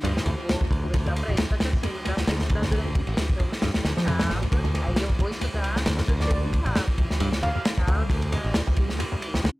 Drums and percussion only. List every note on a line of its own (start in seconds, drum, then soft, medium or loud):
0.04 ride medium
0.17 snare medium
0.26 ride medium
0.49 snare loud
0.49 ride medium
0.61 kick medium
0.71 kick medium
0.71 ride medium
0.94 kick loud
0.94 ride medium
1.06 ride soft
1.16 ride medium
1.37 snare loud
1.37 ride medium
1.51 kick medium
1.60 snare loud
1.60 ride medium
1.73 kick medium
1.83 ride medium
2.05 ride medium
2.17 snare medium
2.28 snare loud
2.28 ride medium
2.39 snare soft
2.49 kick loud
2.49 ride medium
2.62 snare soft
2.72 kick loud
2.72 ride medium
2.95 kick medium
2.95 ride medium
3.07 ride soft
3.17 snare loud
3.17 ride medium
3.30 kick medium
3.40 kick medium
3.40 ride medium
3.52 snare soft
3.62 snare loud
3.62 ride medium
3.74 snare medium
3.74 ride medium
3.85 snare medium
3.85 ride medium
3.97 snare soft
4.08 ride medium
4.19 snare medium
4.19 ride medium
4.30 snare soft
4.43 ride medium
4.52 kick loud
4.52 ride medium
4.65 ride soft
4.75 ride medium
4.96 snare loud
4.96 ride medium
5.10 kick medium
5.19 kick medium
5.19 ride medium
5.31 snare soft
5.41 ride medium
5.64 ride medium
5.76 snare soft
5.86 snare loud
5.86 ride medium
5.98 snare medium
6.08 kick loud
6.08 ride medium
6.20 snare soft
6.31 kick loud
6.31 ride medium
6.53 kick medium
6.53 ride medium
6.66 ride soft
6.76 snare loud
6.76 ride medium
6.88 kick loud
6.98 kick medium
6.98 ride medium
7.10 snare soft
7.20 ride medium
7.32 snare medium
7.43 ride medium
7.65 snare loud
7.65 ride medium
7.78 kick medium
7.88 kick medium
7.88 ride medium
8.10 kick loud
8.10 ride medium
8.22 ride soft
8.32 ride medium
8.54 snare loud
8.54 ride medium
8.68 kick medium
8.76 kick medium
8.76 ride medium
8.89 snare soft
9.00 ride medium
9.22 ride medium
9.35 snare medium
9.45 snare loud
9.45 ride medium